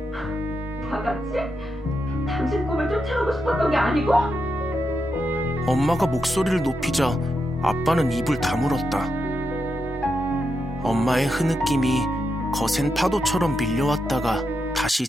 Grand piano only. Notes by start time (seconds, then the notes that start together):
Already playing: G#2 D#3 B3 A#4 D#5
0.23 G#2
0.50 D#3
0.77 B3
1.03 A#4
1.31 D#5
1.57 A#4
1.85 C#2
2.13 G#2
2.27 F#5
2.41 E4
2.68 G#4 E5
2.97 C#5
3.24 G#4
3.52 C#2 D#5
3.79 G#2
4.06 E4
4.34 G#4
4.60 C#5
4.74 C#5
4.88 G#4
5.13 E2 B4
5.44 B2
5.73 E4
6.00 F#4 E5
6.30 B4
6.57 F#4
6.84 E2
7.10 B2
7.36 E4
7.63 F#4
7.89 B4
8.16 F#4
8.40 F#2 F#5
8.70 C#3
8.96 C#4
9.23 F#4
9.51 B4
9.78 F#4
10.03 F#2 G#5
10.31 C#3
10.57 C#4
10.84 F#4
11.10 B4
11.38 F#4
11.60 G#2 A#5
11.90 D#3
12.16 G#3
12.43 D#4
12.69 B4
12.95 D#4
13.23 G#2 B5
13.50 D#3
13.78 G#3
14.06 D#5
14.34 B4
14.60 D#4